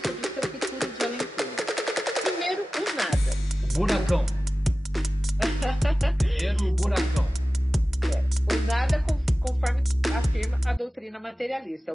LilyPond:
<<
  \new Staff \with { instrumentName = "Sub bass" } { \clef bass \time 4/4 \key c \lydian \tempo 4 = 156 r1 | r1 | g,,1~ | g,,1 |
c,1~ | c,1 | c,1 | }
  \new DrumStaff \with { instrumentName = "Drums" } \drummode { \time 4/4 <hh bd sn>8 <hh sn>8 <hh bd sn>8 <hh sn>32 hh16. <hh bd sn>8 <hh sn>8 <hh bd sn>8 <hh sn>8 | <hh bd sn>16 sn16 <hh sn>16 sn16 <hh bd sn>16 sn16 <hh sn>32 hh32 sn16 r4 \tuplet 3/2 { sn8 sn8 sn8 } | <cymc hh bd>8 hh8 hh8 hho32 hh16. <hh sn>8 <hh bd>8 hh8 hh8 | <hh bd>8 hh16 sn16 hh8 hho32 hh16. <hh sn>8 hh8 <hh bd>8 <hh bd>8 |
<hh bd>8 hh8 hh8 hho32 hh16. <hh sn>8 <hh bd>8 hh8 hh8 | <hh bd>8 hh16 sn16 hh8 hho32 hh16. <hh sn>8 hh8 <hh bd>8 <hh bd>8 | <hh bd>8 hh8 hh8 hho32 hh16. <hh sn>8 <hh bd>8 hh8 hh8 | }
>>